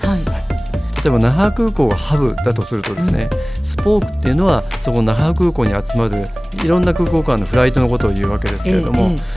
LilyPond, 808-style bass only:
\new Staff \with { instrumentName = "808-style bass" } { \clef bass \time 4/4 \key d \minor \tempo 4 = 128 d,,8 d,,8 d,,8 a,,4. d,,4 | d,,4 a,8 r4 c,,8 d,,8 d,8 | d,,8 d,8 d,,8 d,,4. d,8 f,,8 | d,,2 d,16 d,,16 d,,8 d,,4 |
d,,8 d,,8 d,,8 a,,4. d,,4 | }